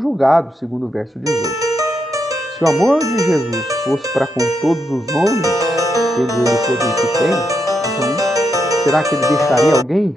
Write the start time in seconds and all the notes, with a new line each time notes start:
1.26 A#4
1.44 A4
1.62 A#4
1.79 D#5
2.13 D5
2.31 C5
2.66 A#4
3.01 A4
3.18 A#4
3.53 C5
3.70 D5
4.04 C5
4.40 A#4
5.08 C5
5.27 A4
5.44 F3 A#4
5.61 E3 C5
5.78 F3 A4
5.95 A#3
6.29 A3
6.46 G3 A#4
6.64 C5
6.80 F3 D5
6.97 A#4
7.14 E3 C5
7.32 F3
7.50 D5
7.67 G3
7.84 A3 E5
8.02 D5
8.18 G3 C5
8.36 A#4
8.53 F3 A4
8.71 A#4
8.88 C5
9.05 D5
9.23 F3 D5
9.40 D3
9.57 D#3 A#4
9.75 F3 A4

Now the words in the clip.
julgados, segundo o verso 18. Se o amor de Jesus fosse para com todos os homens, tendo ele o poder que tem, então será que ele deixaria alguém